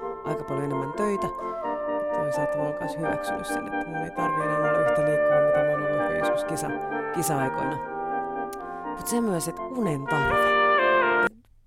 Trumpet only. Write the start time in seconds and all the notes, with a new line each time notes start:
0.02 C6
0.25 C6
0.48 C6
0.71 C6
0.94 C6
1.17 C6
1.41 C6
1.63 A#5
1.87 A#5
2.11 A#5
2.34 A5
2.56 A5
2.80 A5
3.03 G5
3.26 G5
3.48 G5
3.71 G5
3.94 G5
4.16 G5
4.63 F5
4.86 F5
5.30 F#5
5.53 F#5
5.99 G5
6.22 G5
6.67 G5
6.91 G5
7.38 G5
7.62 G5
8.10 G5
8.34 G5
8.84 A#5
9.09 A#5
9.58 C6
9.82 C6
10.07 A#4
10.31 D5
10.79 C5
11.02 A#4